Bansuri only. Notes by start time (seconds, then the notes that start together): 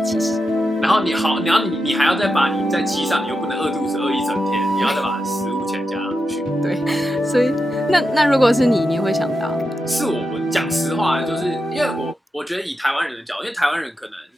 Already playing: E5
0.15 D5
0.49 E5
2.25 G5
2.94 A5
3.29 G5
3.99 A5
4.33 B5
5.06 B5
6.50 D5
7.90 E5
8.62 E5
10.70 D5
11.01 G5
11.06 E5
11.42 G5
11.77 A5